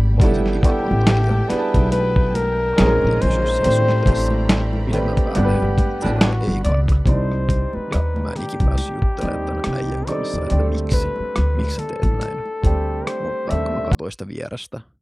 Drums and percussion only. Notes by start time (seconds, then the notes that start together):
0.20 kick, closed hi-hat, low conga
0.46 snare
0.63 kick, closed hi-hat
0.88 high conga
1.07 snare, closed hi-hat, muted conga
1.31 high conga
1.50 snare, closed hi-hat
1.74 kick, closed hi-hat
1.92 closed hi-hat, muted conga, high conga
2.16 kick
2.35 closed hi-hat, high conga
2.78 snare, closed hi-hat, muted conga
3.02 muted conga
3.21 closed hi-hat, low conga
3.64 closed hi-hat, muted conga, low conga
3.88 snare, high conga
4.06 kick, closed hi-hat
4.31 high conga
4.49 snare, closed hi-hat
4.73 muted conga, high conga
4.93 closed hi-hat, low conga
5.17 kick, closed hi-hat
5.35 closed hi-hat, muted conga, high conga
5.60 muted conga
5.78 kick, closed hi-hat, high conga
6.21 snare, closed hi-hat
6.64 closed hi-hat, low conga
6.88 kick, closed hi-hat
7.06 kick, closed hi-hat, muted conga, low conga
7.30 cross-stick, high conga
7.49 kick, closed hi-hat
7.73 high conga
7.92 cross-stick, closed hi-hat
8.16 muted conga, high conga
8.36 cross-stick, closed hi-hat, low conga
8.60 kick, closed hi-hat
8.78 closed hi-hat, high conga
9.02 kick, muted conga
9.21 closed hi-hat, high conga
9.64 cross-stick, closed hi-hat, muted conga
9.88 muted conga
10.07 closed hi-hat, low conga
10.50 closed hi-hat, muted conga, low conga
10.73 cross-stick, high conga
10.92 kick, closed hi-hat
11.16 high conga
11.36 cross-stick, closed hi-hat, muted conga
11.59 high conga
11.79 closed hi-hat, low conga
12.03 kick, closed hi-hat
12.21 closed hi-hat, high conga
12.46 muted conga
12.64 kick, closed hi-hat, high conga
13.07 cross-stick, closed hi-hat
13.50 closed hi-hat, low conga
13.92 kick